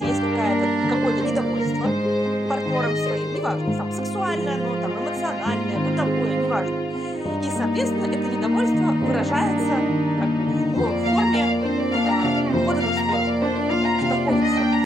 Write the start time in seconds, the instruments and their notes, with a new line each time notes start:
0.03 felt piano G2, cello D4, violin section G4
0.23 felt piano A#4
0.34 violin section A#4
0.43 felt piano A#3
0.63 felt piano A#4, violin section A#4
0.83 felt piano D3
0.94 violin section C5
1.03 felt piano A#4
1.23 cello A#3, felt piano C5, violin section D5
1.45 felt piano A#4
1.57 violin section A#4
1.65 felt piano D3
1.84 felt piano G#2, cello G#3, violin section C5
2.05 felt piano G#4
2.25 felt piano C4
2.45 felt piano G#4, violin section C5
2.66 felt piano D#3
2.78 violin section D#5
2.86 felt piano G#4
3.06 felt piano A#4, violin section C5
3.27 felt piano G#4
3.38 violin section D5
3.47 felt piano D#3
3.67 felt piano G#2, violin section F4
3.98 felt piano C4
4.28 cello F3, felt piano G#4
4.57 felt piano C5
4.87 cello G#3, felt piano F4
5.16 felt piano C4
5.46 felt piano G#2, cello A#3
5.75 felt piano D#3, cello C4
6.06 felt piano G#4
6.36 felt piano C5
6.65 felt piano F4
6.95 felt piano C4
7.25 felt piano G2, violin section D#4
7.55 felt piano A#3
7.84 cello G3, felt piano A#4
8.14 felt piano D#4
8.43 felt piano A#3, cello A#3
8.73 felt piano D#3
9.01 felt piano G2, cello C4
9.31 felt piano A#3, cello D4
9.60 felt piano A#4
9.88 felt piano D#3
10.17 felt piano A#3
10.47 felt piano D3
10.76 felt piano F2, cello A#3, violin section C5
10.90 violin section D5
11.05 felt piano A#3, violin section F5
11.21 violin section A#5
11.34 felt piano A#4, violin section F5
11.50 violin section D5
11.65 cello C4, felt piano D4, violin section C5
11.80 violin section D5
11.94 felt piano A#3, cello D4, violin section F5
12.09 violin section A#5
12.23 felt piano C3, violin section F5
12.37 violin section D5
12.52 felt piano F2, cello A#3, violin section C5
12.69 violin section D5
12.83 felt piano A#3, violin section F5
12.99 violin section A#5
13.13 felt piano A#4, violin section F5
13.28 violin section D5
13.42 felt piano D4, cello D4, violin section C5
13.58 violin section D5
13.71 felt piano A#3, cello F4, violin section F5
13.86 violin section A#5
14.01 felt piano C3, violin section F5
14.14 violin section D5
14.28 felt piano D#2, cello D4, violin section D5
14.43 violin section D#5
14.59 felt piano A#3, violin section G5
14.73 violin section A#5